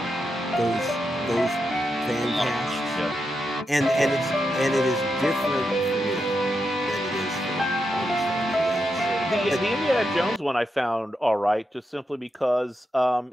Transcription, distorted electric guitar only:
0.02 F2 C3 F3 A3 C4 F4
0.73 F2 C3 F3 A3 C4 F4
1.45 F2 C3 F3 A3 C4 F4
1.69 D3 A3 D4 F#4
2.39 D3 A3 D4 F#4
3.12 D3 A3 D4 F#4
3.81 C3 E3 G3 C4 E4 C5
4.07 G3 C4 E4 C5
4.28 C3 E3 G3 C4 E4 C5
4.51 G3 C4 E4 C5
4.97 G3 C4 E4 C5
5.20 G3 C4 E4 C5
5.45 G3 B3 D4 B4
5.68 G3 B3 D4 B4
5.93 B3 D4 B4
6.17 G3 B3 D4 B4
6.41 B3 D4 B4
6.88 B3 D4 B4
7.12 G3 B3 D4 B4
7.58 F3 A3 C4 F4 A4
7.81 C4 F4 A4
8.04 F3 A3 C4 F4 A4
8.28 C4 F4 A4
8.75 C4 F4 A4
8.97 A3 C4 F4 A4
9.43 G3 B3 D4 B4
9.67 B3 D4 B4
9.90 G3 B3 D4 B4
10.14 B3 D4 B4

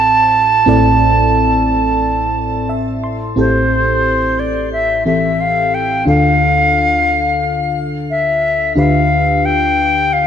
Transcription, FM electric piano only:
Already playing: A1 A2 C4 E4 A4 C5
0.66 A1 A2 C4 E4 A4 D5
2.69 E5
3.04 C6
3.36 A1 A2 C4 E4 G4 A4
5.06 E3 C4 G4 A4
6.06 D2 D3 D4 F4 A4
8.76 D2 D3 D4 F4 G4 B4

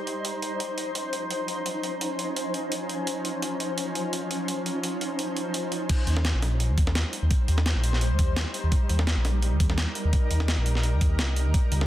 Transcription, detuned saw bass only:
6.07 D#2
6.34 A#1
6.69 D#2
6.95 D#2
7.22 D#2
7.48 D#2
7.75 A#1
8.11 D#2
8.37 D#2
8.64 D#2
8.89 D#2
9.16 A#1
9.52 D#2
9.78 D#2
10.05 D#2
10.31 D#2
10.58 A#1
10.93 D#2
11.19 C2
11.46 D#2
11.72 C#2

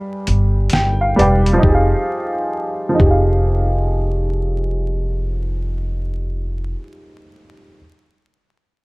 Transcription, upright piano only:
Already playing: G3 G4 B4 D5 F5
0.73 G5
1.01 F5
1.16 G3 G4 B4 D5
1.21 G5
1.53 F3
1.59 D#4
1.64 G4
1.69 G#4
1.74 F5
2.89 F3
2.94 D#4
3.00 G4
3.05 G#4
3.10 F5

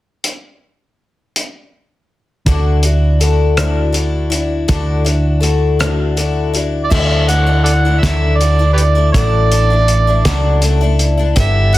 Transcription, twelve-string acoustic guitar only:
2.46 D3 A3 D4 E4 F#4
2.84 D4 E4 F#4
3.20 A3 D4 E4 F#4
3.58 D3 A3 D4 E4 F#4
3.93 A3 D4 E4 F#4
4.30 D4 E4 F#4
4.68 D3 A3 D4 E4 F#4
5.05 D4 E4 F#4
5.40 A3 D4 E4 F#4
5.79 D3 A3 D4 E4 F#4
6.17 A3 D4 E4 F#4
6.53 D4 E4 F#4
6.90 D3 F#3 A3 D4 E4
7.28 F#3 A3 D4 E4
7.47 A3 D4 E4
7.85 A3 D4 E4
8.03 D3 F#3 A3 D4 E4
8.40 F#3 A3 D4 E4
8.59 A3 D4 E4
8.95 A3 D4 E4
9.15 D3 F#3 A3 D4 E4
9.51 F#3 A3 D4 E4
9.70 A3 D4 E4
10.07 A3 D4 E4
10.26 F#3 A3 D4 E4
10.62 F#3 A3 D4 E4
10.81 A3 D4 E4
11.18 A3 D4 E4
11.36 G2 D3 E3 G3 B3 E4
11.73 E3 G3

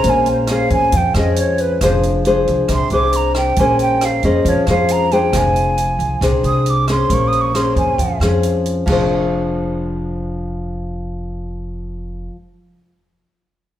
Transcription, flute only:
Already playing: A#5
0.10 G#5
0.31 C5
0.52 F5
0.73 G#5
0.97 G5
1.17 D#5
1.39 C#5
1.61 B4
1.83 C5
2.74 C6
2.93 D6
3.16 A#5
3.37 G5
3.59 G#5
3.81 G5
4.05 F5
4.25 D#5
4.49 C#5
4.69 F5
4.92 A#5
5.13 G5
5.37 G#5
6.46 D#6
6.70 D6
6.90 C6
7.14 C#6
7.28 D#6
7.41 C#6
7.56 C6
7.78 G#5

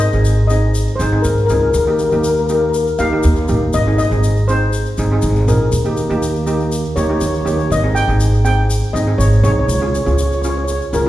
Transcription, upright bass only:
0.13 G#1
0.99 G#1
1.25 G#1
1.50 C#2
1.74 D#2
2.12 D#2
2.99 D#2
3.24 D#2
3.49 A1
3.74 G#1
4.11 G#1
4.98 G#1
5.23 G#1
5.48 A#1
5.72 D#2
6.10 D#2
6.96 D#2
7.21 D#2
7.46 D#2
7.70 G#1
8.08 G#1
8.94 G#1
9.18 G#1
9.44 C2
9.69 C#2
10.06 C#2
10.93 C#2

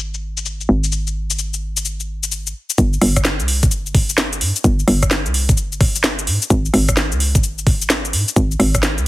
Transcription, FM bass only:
Already playing: G#1
0.69 G#1
2.78 G1
3.02 G1
3.40 C2
3.63 G1
4.41 G2
4.64 G1
4.88 G1
5.26 C2
5.49 G1
6.27 G#2
6.50 G#1
6.74 G#1
7.12 C#2
7.35 G#1
8.13 G#2
8.36 G#1
8.60 G#1
8.98 C#2

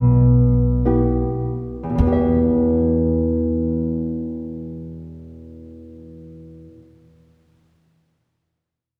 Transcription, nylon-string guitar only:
Already playing: B2
0.85 B3 E4 G4
1.83 E2
1.89 B2
1.95 E3
2.01 B3
2.07 G4
2.12 E5

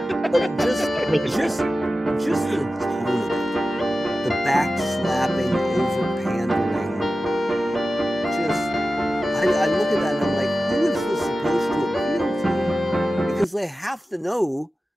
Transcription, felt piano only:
Already playing: G1 G2 A#3 D4 F4 G4 A4 A#4
0.10 A#3 D4 F4 G4
0.35 A#3 D4 F4 G4
0.58 D2 D3 A3 D4 F4 A4
0.82 A3 D4 F4 A4
1.06 A3 D4 F4 C5
1.32 A3 D4 F4 G4
1.59 A3 D4 F4 A4
1.82 A3 D4 F4 A4
2.06 A3 D4 F4 A4
2.30 G1 G2 A#3 D4 F4 G4
2.80 A#3 D4 F4 G4
3.04 A#3 D4 F4 G4
3.30 A#3 D4 F4 G4
3.54 A#3 D4 F4 G4
3.79 A#3 D4 F4 G4
4.04 A#3 D4 F4 G4
4.29 A#3 D4 F4 G4
4.54 F1 F2 G3 C4 F4 G4
4.78 G3 C4 F4 A#4
5.03 G3 C4 F4 A#4
5.28 G3 C4 F4 G4
5.52 G3 C4 F4 G4
5.77 G3 C4 F4 G4
6.01 G3 C4 F4 G4
6.25 G3 C4 F4 G4
6.49 G1 G2 A#3 D4 F4 G4
6.74 A#3 D4 F4 G4
6.99 A#3 D4 F4 G4
7.23 A#3 D4 F4 G4
7.49 A#3 D4 F4 A#4
7.74 A#3 D4 F4 G4
7.98 A#3 D4 F4 G4
8.23 A#3 D4 F4 G4
8.48 D2 D3 A3 D4 F4 A4
8.73 A3 D4 F4 G4
8.98 A3 D4 F4 A4
9.22 A3 D4 F4 A4
9.46 A3 D4 F4 C5
9.71 A3 D4 F4 G4
9.95 A3 D4 F4 A4
10.21 G1 G2 A#3 D4 F4 G4
10.70 A#3 D4 F4 A#4
10.94 A#3 D4 F4 A4
11.19 A#3 D4 F4 G4
11.44 A#3 D4 F4 G4
11.69 A#3 D4 F4 G4
11.94 A#3 D4 F4 G4
12.19 A#3 D4 F4 G4
12.44 F1 F2 G3 C4 F4 G4
12.68 G3 C4 F4 G4
12.92 G3 C4 F4 A4
13.18 G3 C4 F4 A4

